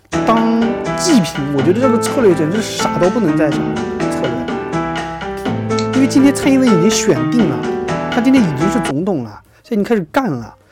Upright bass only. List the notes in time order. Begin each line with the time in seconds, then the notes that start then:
0.12 E2
0.85 C2
1.57 A1
2.79 B1
3.51 E2
4.73 C2
5.46 A1
6.66 B1
7.39 E2
8.60 C2